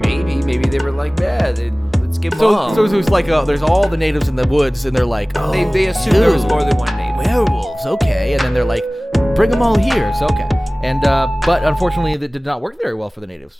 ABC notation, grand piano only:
X:1
M:4/4
L:1/16
Q:"Swing 16ths" 1/4=79
K:F#dor
V:1 name="Grand piano"
[EA] z12 z3 | z12 [Be] [dg]2 [cf]- | [cf] z12 z3 | z16 |]
V:2 name="Grand piano"
[E,B,CDG]12- [E,B,CDG]2 [E,A,B,CG]2- | [E,A,B,CG]12- [E,A,B,CG]2 z2 | [E,A,B,CG]16 | [E,G,A,B,C]16 |]